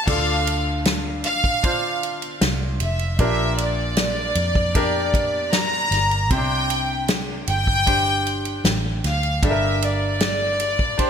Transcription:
0.07 1.24 D2 loud
0.07 1.21 D3 medium
0.07 1.55 D4 medium
0.07 1.56 F4 medium
0.07 1.56 A4 medium
0.07 0.86 F5 medium
0.07 kick loud
0.07 crash loud
0.47 ride medium
0.85 snare loud
0.85 ride medium
1.24 2.37 A1 medium
1.24 2.38 F5 loud
1.24 ride medium
1.44 kick medium
1.63 3.11 D4 medium
1.63 3.12 F4 medium
1.63 3.12 C5 medium
1.63 kick medium
1.63 ride medium
2.03 ride medium
2.22 ride soft
2.41 2.78 C2 medium
2.41 snare loud
2.41 ride medium
2.80 3.17 F1 medium
2.80 3.18 E5 medium
2.80 ride medium
2.99 ride soft
3.18 4.32 A#1 loud
3.18 4.33 A#2 medium
3.18 4.68 D4 medium
3.18 4.68 G4 medium
3.18 4.68 A#4 medium
3.18 3.57 E5 medium
3.18 kick loud
3.18 ride medium
3.58 5.54 D5 medium
3.58 ride medium
3.97 snare loud
3.97 ride medium
4.35 5.88 F2 medium
4.35 ride medium
4.55 kick medium
4.75 6.23 D4 medium
4.75 6.23 G4 medium
4.75 6.24 A#4 medium
4.75 kick medium
4.75 ride medium
5.14 kick medium
5.14 ride medium
5.53 6.32 A#5 loud
5.53 snare medium
5.53 ride medium
5.91 6.31 G1 medium
5.91 snare soft
5.91 ride medium
6.11 ride soft
6.30 7.44 C2 loud
6.30 7.44 C3 medium
6.30 6.37 C4 medium
6.30 7.79 G4 medium
6.30 7.79 C5 medium
6.30 7.10 G5 medium
6.30 kick loud
6.30 ride medium
6.36 7.82 D4 medium
6.70 ride medium
7.08 snare loud
7.08 ride medium
7.47 8.61 G1 medium
7.47 8.61 G5 loud
7.47 ride medium
7.67 kick medium
7.86 9.35 D4 medium
7.86 9.35 G4 medium
7.86 9.35 C5 medium
7.86 kick medium
7.86 ride medium
8.27 ride medium
8.45 ride soft
8.64 9.01 A1 medium
8.64 snare loud
8.64 ride medium
9.04 9.40 D2 medium
9.04 9.42 F5 medium
9.04 snare soft
9.04 ride medium
9.23 ride soft
9.42 11.10 G1 loud
9.42 10.56 G2 medium
9.42 10.91 D4 medium
9.42 10.91 G4 medium
9.42 9.50 A4 medium
9.42 9.83 E5 medium
9.42 kick loud
9.42 ride medium
9.51 10.95 A#4 medium
9.82 11.10 D5 loud
9.82 ride medium
10.20 snare loud
10.20 ride medium
10.60 ride medium
10.79 kick medium
10.98 11.10 D4 medium
10.98 11.10 G4 medium
10.98 11.10 C5 medium
10.98 kick medium
10.98 ride medium

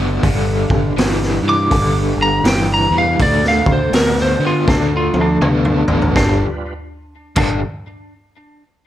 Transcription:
0.00 0.20 F#1 medium
0.00 0.21 D3 medium
0.00 0.21 A3 medium
0.00 0.21 B3 medium
0.00 0.21 D4 medium
0.00 0.21 F#4 medium
0.00 0.21 D5 medium
0.23 0.64 G1 medium
0.23 0.92 G2 medium
0.23 0.92 D3 loud
0.23 3.17 G3 medium
0.23 3.17 D4 medium
0.23 3.17 B4 medium
0.23 3.17 F5 medium
0.23 kick loud
0.23 open hi-hat soft
0.70 0.94 G1 medium
0.70 kick medium
0.96 1.38 G1 medium
0.96 1.39 G2 medium
0.96 1.39 E3 medium
0.96 snare loud
0.96 open hi-hat soft
1.23 snare soft
1.42 1.67 G2 medium
1.42 1.68 G2 medium
1.42 1.68 E3 medium
1.49 1.96 D6 loud
1.71 2.13 G1 medium
1.71 2.40 G2 medium
1.71 2.40 D3 medium
1.71 kick loud
1.71 open hi-hat medium
2.17 2.42 G1 medium
2.22 2.46 A#5 medium
2.44 2.86 G1 medium
2.44 2.87 G2 medium
2.44 2.88 E3 medium
2.44 snare loud
2.44 open hi-hat medium
2.48 2.71 G5 loud
2.74 2.96 A#5 medium
2.91 3.16 E2 medium
2.91 3.17 G2 medium
2.91 3.17 E3 medium
2.98 3.21 F5 medium
3.19 3.61 D2 medium
3.19 3.88 D3 medium
3.19 3.89 A3 medium
3.19 3.45 A#3 medium
3.19 3.45 D#4 medium
3.19 3.45 G4 medium
3.19 3.45 C#5 medium
3.19 3.45 D5 loud
3.19 kick loud
3.19 open hi-hat soft
3.44 6.14 A3 medium
3.44 6.14 D4 medium
3.44 6.14 F#4 medium
3.44 6.14 D5 medium
3.44 snare soft
3.48 3.70 F5 medium
3.66 3.90 D2 medium
3.66 kick medium
3.72 3.95 C5 medium
3.92 4.34 D2 medium
3.92 4.36 D3 medium
3.92 4.36 B3 medium
3.92 4.19 A#4 medium
3.92 snare loud
3.92 open hi-hat medium
4.18 snare soft
4.22 4.44 C5 medium
4.39 4.64 D3 medium
4.39 4.65 D3 medium
4.39 4.65 B3 medium
4.47 4.69 F4 medium
4.68 5.09 D2 medium
4.68 5.36 D3 medium
4.68 5.37 A3 medium
4.68 4.93 D4 medium
4.68 kick loud
4.68 snare medium
4.97 5.19 F4 medium
5.14 5.38 D2 medium
5.14 high tom medium
5.21 6.15 D4 loud
5.41 5.82 D2 medium
5.41 5.84 D3 medium
5.41 5.84 B3 medium
5.41 mid tom medium
5.65 mid tom medium
5.88 6.12 A1 medium
5.88 6.13 D3 medium
5.88 6.14 B3 medium
5.88 floor tom medium
6.02 floor tom medium
6.15 6.42 G1 medium
6.15 6.44 G2 medium
6.15 6.44 D3 loud
6.15 6.74 G3 medium
6.15 6.45 G3 loud
6.15 6.43 D4 medium
6.15 6.74 D4 medium
6.15 6.74 F4 medium
6.15 6.74 B4 medium
6.15 kick loud
6.15 snare medium
7.36 7.62 G1 medium
7.36 7.58 G2 medium
7.36 7.59 D3 loud
7.36 7.59 G3 loud
7.36 7.63 D4 medium
7.36 kick loud
7.36 crash medium

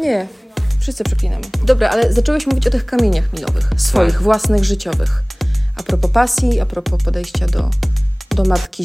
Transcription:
0.57 kick loud
0.57 closed hi-hat medium
0.71 closed hi-hat medium
1.05 kick loud
1.05 closed hi-hat medium
1.19 closed hi-hat medium
1.43 closed hi-hat soft
1.54 kick loud
1.54 closed hi-hat medium
1.67 closed hi-hat soft
1.92 closed hi-hat soft
2.02 kick loud
2.02 closed hi-hat medium
2.16 closed hi-hat soft
2.40 closed hi-hat soft
2.51 kick loud
2.51 closed hi-hat medium
2.64 closed hi-hat medium
2.99 kick loud
2.99 closed hi-hat medium
3.13 closed hi-hat medium
3.37 closed hi-hat soft
3.47 kick loud
3.47 closed hi-hat medium
3.61 closed hi-hat soft
3.72 kick medium
3.85 closed hi-hat soft
3.96 kick loud
3.96 closed hi-hat medium
4.09 closed hi-hat medium
4.34 closed hi-hat soft
4.44 kick loud
4.44 closed hi-hat medium
4.58 closed hi-hat soft
4.93 kick loud
4.93 closed hi-hat medium
5.06 closed hi-hat soft
5.30 closed hi-hat soft
5.41 kick loud
5.41 closed hi-hat medium
5.55 closed hi-hat soft
5.79 closed hi-hat soft
5.89 kick loud
5.89 closed hi-hat medium
6.03 closed hi-hat soft
6.27 closed hi-hat soft
6.38 kick loud
6.38 closed hi-hat medium
6.51 closed hi-hat soft
6.86 kick loud
6.86 closed hi-hat medium
7.00 closed hi-hat soft
7.24 closed hi-hat soft
7.35 kick loud
7.35 closed hi-hat medium
7.48 closed hi-hat soft
7.59 kick medium
7.72 closed hi-hat soft
7.83 kick loud
7.83 closed hi-hat medium
7.96 closed hi-hat soft
8.21 closed hi-hat soft
8.31 kick loud
8.31 closed hi-hat medium
8.45 closed hi-hat soft
8.55 snare soft
8.55 closed hi-hat medium
8.55 open hi-hat loud

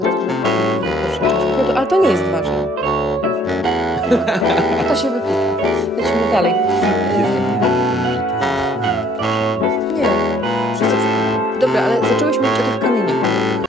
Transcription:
0.00 0.02 A3 medium
0.00 0.42 A3 medium
0.00 0.04 C#4 medium
0.00 0.41 C#4 medium
0.00 0.04 F4 medium
0.00 0.05 G4 medium
0.00 0.43 A4 medium
0.00 0.06 C5 medium
0.04 0.43 F4 medium
0.04 0.43 G4 medium
0.04 0.15 A4 medium
0.04 0.44 C5 medium
0.28 0.40 C3 medium
0.43 0.76 A2 medium
0.43 1.12 G3 medium
0.43 1.12 C#4 medium
0.43 1.13 E4 medium
0.43 1.13 F#4 medium
0.43 1.13 B4 medium
0.43 0.82 C#5 medium
0.83 1.15 D#2 medium
0.83 1.23 B4 medium
1.22 1.75 D2 loud
1.22 2.58 A3 medium
1.22 2.58 D4 medium
1.22 2.59 E4 medium
1.22 2.59 F#4 medium
1.22 2.04 C#5 medium
1.22 2.60 E5 medium
2.04 2.35 F#2 medium
2.04 2.77 D5 medium
2.42 2.62 D2 medium
2.77 2.82 C5 medium
2.82 3.15 D2 medium
2.82 3.20 C#5 medium
3.22 4.27 A3 medium
3.22 4.27 D4 medium
3.22 4.27 E4 medium
3.22 4.28 F#4 medium
3.22 4.28 C#5 medium
3.22 3.34 E5 medium
3.47 3.59 F#2 medium
3.63 3.95 E2 medium
3.63 4.03 F#5 medium
4.03 4.22 F2 medium
4.03 4.44 E5 medium
4.41 4.95 E2 medium
4.41 5.46 A3 medium
4.41 5.46 D4 medium
4.41 5.47 E4 medium
4.41 5.47 G4 medium
4.41 5.48 B4 medium
4.45 4.85 G5 loud
4.86 5.61 E5 medium
5.23 5.55 G2 medium
5.59 5.82 E2 medium
5.59 6.31 A3 medium
5.59 6.32 D4 soft
5.59 6.32 F#4 medium
5.59 5.63 C#5 medium
5.63 6.32 G4 medium
5.63 6.33 A4 medium
5.63 5.74 D5 medium
5.99 6.35 E2 medium
5.99 6.03 C5 medium
6.06 6.45 C#5 medium
6.41 6.81 A3 medium
6.41 6.82 D4 medium
6.41 6.82 F#4 medium
6.41 6.83 G4 medium
6.41 6.83 B4 medium
6.41 6.84 F#5 medium
6.67 6.79 G2 medium
6.81 7.14 F#2 loud
6.81 7.51 G#3 medium
6.81 7.51 C#4 medium
6.81 7.52 D#4 medium
6.81 7.52 E4 medium
6.81 7.53 A#4 medium
6.81 7.24 G#5 medium
7.22 7.55 C3 medium
7.22 7.64 F#5 medium
7.61 8.14 B2 medium
7.61 8.98 A3 medium
7.61 8.98 C#4 medium
7.61 8.98 E4 medium
7.61 8.99 F#4 medium
7.61 8.99 B4 medium
7.61 8.04 A5 loud
8.05 8.84 F#5 medium
8.42 8.74 C#3 medium
8.81 9.01 A2 medium
8.81 9.19 E5 medium
9.19 9.54 A2 medium
9.19 9.23 D5 medium
9.24 9.64 C#5 medium
9.60 10.01 A3 medium
9.60 10.02 C#4 medium
9.60 10.01 E4 medium
9.60 10.02 F#4 medium
9.60 9.74 A4 medium
9.60 10.02 B4 medium
10.01 10.35 E2 medium
10.01 10.10 F#3 medium
10.01 10.71 D4 medium
10.01 10.72 E4 medium
10.01 10.72 F#4 medium
10.01 10.72 B4 medium
10.01 10.43 C#5 medium
10.08 10.74 G#3 medium
10.42 10.75 A#2 medium
10.42 10.84 B4 medium
10.80 11.35 A2 medium
10.80 11.86 A3 medium
10.80 11.86 C#4 medium
10.80 11.87 F4 medium
10.80 11.87 G4 medium
10.80 12.06 A4 loud
10.80 10.91 B4 medium
10.90 11.91 C5 medium
11.62 11.95 C3 medium
12.01 12.22 A2 medium
12.01 12.71 A3 medium
12.01 12.72 C#4 medium
12.01 12.72 F4 medium
12.01 12.72 G4 medium
12.01 12.11 A#4 soft
12.01 12.44 C5 medium
12.11 12.76 C5 medium
12.42 12.75 A2 medium
12.42 12.84 C#5 medium
12.82 13.22 A3 medium
12.82 13.21 C#4 medium
12.82 13.22 F4 medium
12.82 13.23 G4 medium
12.82 13.59 A4 medium
12.82 13.23 C5 medium
13.07 13.19 C3 medium
13.22 13.55 A2 loud
13.22 13.66 G3 medium
13.22 13.66 C#4 medium
13.22 13.66 E4 medium
13.22 13.66 F#4 medium
13.22 13.66 B4 medium
13.62 13.66 D#2 medium

